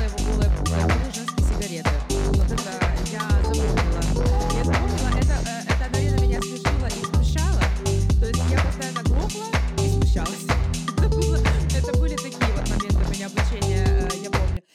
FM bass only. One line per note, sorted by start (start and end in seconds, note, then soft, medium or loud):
5.94 6.30 G1 loud
6.66 6.88 E1 loud
7.14 7.60 D2 loud
7.86 8.32 G1 medium
9.78 10.14 G1 medium
10.50 10.72 E1 loud
10.98 11.44 D2 loud
11.46 11.82 D2 loud
13.62 13.98 G1 medium
14.34 14.56 E1 loud